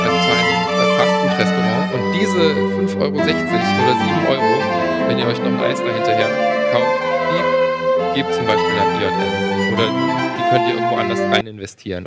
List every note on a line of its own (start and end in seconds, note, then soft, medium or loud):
0.00 0.67 F2 medium
0.00 0.67 A4 medium
0.10 0.68 F5 medium
0.10 0.44 C6 loud
0.43 0.53 B5 medium
0.52 0.69 A5 loud
0.69 1.90 F#2 medium
0.69 1.29 A4 medium
0.69 1.31 D5 medium
0.69 0.92 D6 loud
0.90 1.03 C6 medium
1.01 1.11 B5 medium
1.09 1.31 A5 medium
1.29 1.92 A4 medium
1.29 1.94 D#5 medium
1.29 1.65 F#5 medium
1.64 1.71 G5 medium
1.72 1.80 A5 medium
1.92 2.95 G2 medium
1.92 2.95 G4 medium
1.92 2.86 B4 medium
1.92 2.55 B5 medium
3.18 3.46 E2 medium
3.18 3.26 E4 medium
3.18 3.47 E5 medium
3.49 3.53 F2 medium
3.49 3.62 F4 medium
3.49 3.59 F5 medium
3.59 3.81 G2 medium
3.59 3.79 G4 medium
3.59 3.81 G5 medium
3.79 3.98 A2 medium
3.79 4.35 E4 medium
3.79 3.88 A4 medium
3.79 3.99 A5 loud
3.99 4.08 G2 medium
3.99 4.08 G4 medium
3.99 4.11 G5 medium
4.08 4.12 F2 medium
4.08 4.18 F4 medium
4.08 4.18 F5 medium
4.18 4.27 E2 medium
4.18 4.28 E4 medium
4.18 4.26 E5 medium
4.39 4.61 A2 medium
4.39 4.59 A4 medium
4.39 4.98 C5 medium
4.39 4.61 A5 medium
4.59 4.69 G2 medium
4.59 4.64 G4 medium
4.59 4.69 G5 medium
4.70 4.82 F2 medium
4.70 4.81 F4 medium
4.70 4.75 F5 medium
4.80 5.02 E2 medium
4.80 5.01 E4 medium
4.80 4.89 E5 medium
5.00 5.19 C2 medium
5.00 5.19 C4 medium
5.00 5.62 A4 medium
5.00 5.08 C5 medium
5.19 5.27 B2 medium
5.19 5.28 B3 medium
5.19 5.28 B4 medium
5.39 5.59 C2 medium
5.39 5.59 C4 medium
5.39 5.47 C5 medium
5.60 6.80 D2 medium
5.60 6.22 F4 medium
5.60 7.95 C5 medium
5.60 5.69 D5 medium
5.91 6.00 E5 medium
6.00 6.19 F5 medium
6.20 6.78 D5 medium
6.20 6.28 G5 medium
6.38 6.48 F5 medium
6.51 6.54 E5 medium
6.59 6.79 D5 medium
6.79 8.00 E2 medium
6.79 7.96 C5 medium
6.79 6.88 A5 medium
7.01 7.04 G5 medium
7.10 7.14 F5 medium
7.19 7.41 E5 medium
7.40 8.01 C5 medium
7.98 9.18 F2 medium
7.98 9.15 A4 medium
7.98 9.14 A4 medium
7.98 8.31 F5 medium
8.29 8.38 G5 medium
8.39 8.59 A5 medium
8.58 8.77 B5 medium
8.77 8.91 A5 medium
8.89 8.98 G5 medium
9.01 9.21 A5 medium
9.16 9.77 G2 medium
9.16 9.75 G4 medium
9.16 9.71 B4 medium
9.16 9.53 G5 medium
9.51 9.58 A5 medium
9.58 9.66 B5 medium
9.76 10.35 C3 medium
9.76 10.34 E4 medium
9.76 10.31 E4 medium
9.76 9.85 C6 medium
9.97 10.06 B5 medium
10.09 10.12 A5 medium
10.18 10.25 G5 medium
10.35 10.97 A2 medium
10.35 10.92 F4 medium
10.35 10.97 F4 medium
10.35 10.58 F5 medium
10.57 10.70 A5 medium
10.68 10.76 G5 medium
10.76 10.95 F5 medium
10.96 11.41 G2 soft
10.96 11.41 F4 soft
10.96 11.41 G4 medium
10.96 11.04 E5 medium
11.17 11.27 D5 medium
11.28 11.38 F5 medium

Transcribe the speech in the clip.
also zu einem äh, Fastfood-Restaurant und diese 5,60 Euro oder 7 Euro, wenn ihr euch noch ein Eis dahinterher kauft, die gebt zum Beispiel an IJM. Oder die könnt ihr irgendwo anders rein investieren.